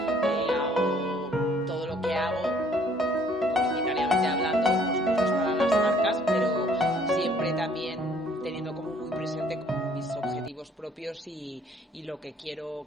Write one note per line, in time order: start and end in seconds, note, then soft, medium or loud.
0.08 0.22 B3 medium
0.08 0.21 D#5 medium
0.23 0.35 G#3 medium
0.23 0.50 C#5 medium
0.37 0.50 E4 medium
0.49 0.64 B3 soft
0.49 0.75 B4 medium
0.63 0.77 E4 soft
0.76 1.16 F#3 medium
0.76 1.22 C#4 soft
0.76 1.22 F#4 soft
0.76 1.10 B4 loud
1.33 1.72 C#3 medium
1.33 1.85 A#4 medium
1.89 2.28 F#2 soft
2.04 2.17 B4 medium
2.16 2.31 D#5 medium
2.31 2.45 C#5 medium
2.44 2.58 B3 medium
2.44 2.72 D#5 medium
2.59 2.74 D#4 soft
2.73 2.88 F#4 soft
2.73 2.89 E5 medium
2.86 2.99 B3 soft
3.00 3.14 B3 medium
3.00 3.41 D#5 loud
3.14 3.29 D#4 soft
3.28 3.43 F#4 medium
3.42 3.55 B3 soft
3.42 3.55 E5 medium
3.56 3.69 B3 medium
3.56 3.97 F#5 loud
3.70 3.84 D#4 medium
3.84 3.98 F#4 medium
3.97 4.11 B3 medium
3.97 4.11 G#5 medium
4.11 4.24 F#3 medium
4.11 4.48 F#5 loud
4.25 4.39 C#4 soft
4.40 4.53 F#4 medium
4.53 4.67 A#3 medium
4.53 4.66 E5 loud
4.66 4.79 F#3 medium
4.66 5.06 F#5 loud
4.79 4.93 C#4 medium
4.93 5.07 F#4 medium
5.07 5.20 A#3 medium
5.07 5.20 E5 medium
5.18 5.32 F#3 medium
5.18 5.55 D#5 loud
5.32 5.47 C#4 medium
5.46 5.60 F#4 medium
5.60 5.73 A#3 medium
5.60 5.73 C#5 medium
5.72 5.86 G#3 medium
5.72 5.97 D#5 loud
5.86 6.01 B3 soft
5.98 6.14 E4 medium
5.98 6.15 E5 medium
6.13 6.27 B3 soft
6.27 6.41 F#3 medium
6.27 6.68 D#5 loud
6.41 6.55 B3 medium
6.55 6.69 F#4 medium
6.68 6.82 B3 soft
6.68 6.82 E5 medium
6.81 6.95 E3 medium
6.81 7.09 F#5 medium
6.95 7.11 C#4 soft
7.09 7.25 F#4 soft
7.09 7.38 C#5 medium
7.24 7.39 A#3 soft
7.39 7.53 D#3 soft
7.39 8.79 D#5 medium
7.54 7.69 D#4 soft
7.68 7.83 F#4 soft
7.83 7.98 B3 soft
7.98 8.11 D#3 medium
8.12 8.27 D#4 soft
8.26 8.41 F#4 soft
8.41 8.55 B3 soft
8.54 8.68 D#3 soft
8.70 8.85 D#4 soft
8.84 8.99 F#4 soft
8.99 9.13 B3 soft
9.12 9.53 D#3 soft
9.12 10.48 F#4 soft
9.12 9.37 D#5 medium
9.40 9.57 E5 medium
9.69 10.08 C#3 medium
9.69 10.10 D#5 medium
10.10 10.23 E5 medium
10.23 10.48 B2 medium
10.23 10.48 F#5 medium